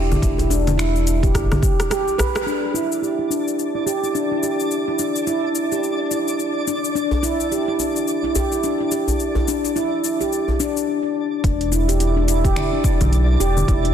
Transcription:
0.00 0.18 E1 loud
0.12 low conga medium
0.12 djembe bass medium
0.12 cabasa soft
0.22 1.31 E1 loud
0.22 kick loud
0.22 closed hi-hat medium
0.22 cabasa soft
0.38 0.49 E4 medium
0.38 closed hi-hat medium
0.38 djembe bass medium
0.38 cabasa soft
0.50 0.66 D4 medium
0.50 closed hi-hat soft
0.50 djembe tone medium
0.50 cabasa medium
0.67 closed hi-hat soft
0.67 djembe slap medium
0.67 low conga medium
0.67 cabasa soft
0.78 1.21 E4 medium
0.78 finger snap medium
0.78 closed hi-hat medium
0.78 cabasa soft
0.96 cabasa soft
1.07 closed hi-hat medium
1.07 djembe tone soft
1.07 cabasa medium
1.23 1.34 G4 medium
1.23 kick loud
1.23 closed hi-hat soft
1.23 djembe tone soft
1.23 cabasa soft
1.34 1.48 G1 medium
1.34 kick medium
1.34 cross-stick medium
1.34 closed hi-hat medium
1.34 cabasa soft
1.52 cross-stick medium
1.52 djembe slap soft
1.52 low conga medium
1.52 djembe bass medium
1.52 cabasa soft
1.62 1.78 G4 medium
1.62 kick loud
1.62 closed hi-hat soft
1.62 cabasa medium
1.80 cross-stick medium
1.80 closed hi-hat soft
1.80 cabasa soft
1.90 2.06 G4 medium
1.90 cross-stick medium
1.90 closed hi-hat medium
1.90 cabasa soft
2.08 djembe slap soft
2.08 cabasa soft
2.18 2.34 B4 medium
2.18 cross-stick loud
2.18 closed hi-hat soft
2.18 djembe bass medium
2.18 cabasa medium
2.35 cross-stick loud
2.35 djembe slap medium
2.35 djembe tone soft
2.35 cabasa soft
2.46 2.74 D4 medium
2.46 10.88 D4 medium
2.46 10.88 D5 medium
2.46 cabasa soft
2.74 3.01 E4 medium
2.74 cabasa medium
2.92 cabasa soft
3.02 3.18 G4 medium
3.02 cabasa soft
3.19 3.30 E4 medium
3.30 3.40 D4 medium
3.30 cabasa medium
3.48 cabasa soft
3.59 cabasa soft
3.75 3.86 E4 medium
3.86 4.02 G4 medium
3.86 cabasa medium
4.03 4.14 E4 medium
4.03 cabasa soft
4.15 4.31 D4 medium
4.15 cabasa soft
4.32 4.38 E4 medium
4.43 4.52 G4 medium
4.43 cabasa medium
4.60 cabasa soft
4.71 cabasa soft
4.88 4.98 E4 medium
4.99 5.15 D4 medium
4.99 cabasa medium
5.16 cabasa soft
5.27 5.70 E4 medium
5.27 cabasa soft
5.55 cabasa medium
5.72 5.83 G4 medium
5.72 cabasa soft
5.84 cabasa soft
6.11 6.66 E4 medium
6.11 cabasa medium
6.28 cabasa soft
6.40 cabasa soft
6.67 6.83 D4 medium
6.67 cabasa medium
6.85 cabasa soft
6.95 7.22 D4 medium
6.95 cabasa soft
7.11 djembe bass medium
7.23 7.50 E4 loud
7.23 djembe tone medium
7.23 cabasa medium
7.40 djembe slap soft
7.40 cabasa soft
7.52 7.67 G4 medium
7.52 cabasa soft
7.68 7.79 E4 medium
7.79 7.89 D4 medium
7.79 djembe tone soft
7.79 cabasa medium
7.96 cabasa soft
8.08 cabasa soft
8.23 8.34 E4 medium
8.23 djembe slap soft
8.23 djembe tone soft
8.35 8.50 G4 medium
8.35 djembe bass medium
8.35 cabasa medium
8.52 8.62 E4 medium
8.52 cabasa soft
8.63 8.79 D4 medium
8.63 cabasa soft
8.80 8.87 E4 medium
8.92 9.01 G4 medium
8.92 cabasa medium
9.08 djembe bass medium
9.08 cabasa soft
9.20 cabasa soft
9.35 9.47 E4 medium
9.35 djembe bass medium
9.47 9.64 D4 medium
9.47 djembe tone medium
9.47 cabasa medium
9.64 djembe slap soft
9.64 cabasa soft
9.76 10.19 E4 medium
9.76 cabasa soft
10.04 cabasa medium
10.20 10.31 G4 medium
10.20 djembe tone soft
10.20 cabasa soft
10.33 cabasa soft
10.48 djembe slap soft
10.48 djembe bass medium
10.60 10.75 D4 loud
10.60 cabasa medium
10.77 cabasa soft
11.43 12.53 E1 loud
11.43 13.94 D4 medium
11.43 11.71 D4 medium
11.43 13.94 D5 medium
11.43 kick loud
11.43 closed hi-hat medium
11.43 cabasa soft
11.61 closed hi-hat soft
11.72 11.88 E4 medium
11.72 cabasa medium
11.88 11.99 G4 medium
11.88 closed hi-hat soft
11.88 cabasa soft
12.00 12.16 E4 medium
12.00 closed hi-hat medium
12.00 cabasa soft
12.16 12.27 D4 medium
12.28 12.43 E4 loud
12.28 closed hi-hat medium
12.28 cabasa medium
12.44 12.51 G4 loud
12.44 kick loud
12.44 closed hi-hat soft
12.44 cabasa soft
12.56 12.71 E4 medium
12.56 finger snap medium
12.56 closed hi-hat medium
12.56 low conga medium
12.56 cabasa soft
12.73 12.83 D4 medium
12.84 13.00 E4 medium
12.84 kick loud
12.84 closed hi-hat soft
12.84 cabasa medium
13.01 13.37 B1 medium
13.01 closed hi-hat soft
13.01 low conga medium
13.01 cabasa soft
13.13 closed hi-hat medium
13.13 cabasa soft
13.40 13.64 E1 medium
13.40 13.67 G4 loud
13.40 closed hi-hat soft
13.40 cabasa medium
13.57 low conga medium
13.57 cabasa soft
13.68 13.94 E1 loud
13.68 13.84 E4 medium
13.68 kick loud
13.68 closed hi-hat medium
13.68 cabasa soft
13.85 13.94 D4 medium
13.85 closed hi-hat soft

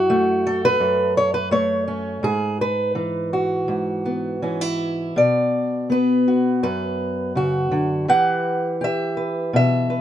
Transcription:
0.00 0.79 F#2 medium
0.00 0.45 E4 medium
0.00 0.63 F#4 medium
0.10 1.50 A3 medium
0.47 1.34 A4 medium
0.65 1.17 B4 loud
0.80 2.22 F#2 medium
1.17 1.34 C#5 medium
1.34 1.51 B4 medium
1.51 2.19 A3 medium
1.51 2.23 C#5 medium
1.88 2.23 C#4 soft
2.23 3.67 G#2 medium
2.23 2.59 G#4 medium
2.61 3.32 B4 medium
2.95 4.41 E3 medium
3.33 5.17 F#4 medium
3.68 5.12 G#2 medium
4.06 5.90 B3 soft
4.42 5.17 E3 medium
4.42 4.61 C#4 soft
4.61 5.17 E4 soft
5.16 6.63 B2 medium
5.16 5.91 D5 medium
5.90 8.04 B3 medium
5.90 6.62 B4 medium
6.28 7.36 F#4 soft
6.63 8.09 F#2 medium
6.63 7.36 B4 medium
7.35 7.71 C#3 medium
7.35 8.09 F#4 medium
7.71 8.08 D3 medium
8.08 10.01 E3 medium
8.08 8.80 G4 soft
8.08 9.16 B4 soft
8.08 8.82 F#5 loud
8.81 10.01 G4 medium
8.81 9.54 E5 medium
9.17 9.88 B4 soft
9.53 10.01 B2 medium
9.53 10.01 E5 loud
9.90 10.01 B4 soft

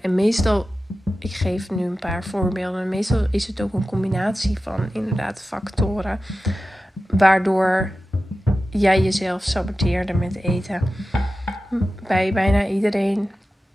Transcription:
0.22 taiko high soft
0.39 taiko medium
0.39 taiko low-mid medium
0.39 taiko high medium
0.90 taiko high medium
1.07 taiko low-mid medium
1.07 taiko high medium
1.24 taiko low-mid medium
1.41 taiko low-mid medium
1.58 taiko high soft
1.76 taiko high medium
2.08 taiko low-mid medium
2.26 taiko high soft
2.42 taiko low-mid medium
2.42 taiko high medium
2.94 taiko high soft
3.10 taiko medium
3.10 taiko mid medium
3.10 taiko high medium
3.61 taiko high soft
3.77 taiko mid medium
3.77 taiko high medium
3.94 taiko mid medium
4.12 taiko mid medium
4.29 taiko high soft
4.44 taiko medium
4.44 taiko high medium
4.78 taiko mid medium
5.12 taiko mid medium
5.12 taiko high medium
5.63 taiko high soft
5.78 taiko medium
5.78 taiko low-mid medium
5.78 taiko high medium
6.30 taiko high medium
6.46 taiko low-mid medium
6.46 taiko high medium
6.96 taiko high soft
7.13 taiko low-mid medium
7.13 taiko high medium
7.65 taiko high soft
7.80 taiko low-mid medium
7.80 taiko high medium
8.13 taiko low-mid medium
8.31 taiko high medium
8.47 taiko medium
8.47 taiko low-mid medium
8.47 taiko mid medium
8.47 taiko high medium
8.97 taiko low-mid medium
8.97 taiko mid medium
8.97 taiko high medium
9.14 taiko high medium
9.48 taiko medium
9.64 taiko high soft
9.81 taiko medium
9.81 taiko low-mid medium
9.81 taiko mid medium
9.81 taiko high medium
10.14 taiko low-mid medium
10.14 taiko mid medium
10.14 taiko high soft
10.31 taiko high soft
10.48 taiko low-mid medium
10.48 taiko mid medium
10.48 taiko high medium
10.81 taiko low-mid medium
10.81 taiko mid medium
10.99 taiko high soft
11.14 taiko rim medium
11.14 taiko medium
11.14 taiko high medium
11.48 taiko rim medium
11.48 taiko high medium
11.81 taiko low-mid medium
11.81 taiko high medium
12.14 taiko low-mid medium
12.14 taiko high medium
12.31 taiko low-mid medium
12.31 taiko high soft
12.47 taiko medium
12.47 taiko low-mid medium
12.47 taiko high medium

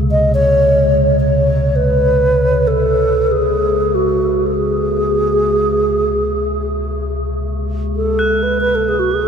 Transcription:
0.00 8.08 C#2 medium
0.11 0.32 D#5 medium
0.34 1.17 C#5 loud
1.20 1.77 C#5 medium
1.76 2.69 B4 medium
2.67 3.33 A4 medium
3.31 3.96 G#4 medium
3.95 4.48 F#4 medium
4.46 4.56 A4 soft
4.54 6.94 G#4 medium
7.96 8.44 A4 medium
8.09 9.28 C#2 medium
8.19 9.28 F#6 soft
8.43 8.58 B4 medium
8.61 8.76 B4 medium
8.75 8.90 A4 medium
8.88 9.01 G#4 medium
8.99 9.13 F#4 medium
9.11 9.24 G#4 medium
9.22 9.28 A4 medium

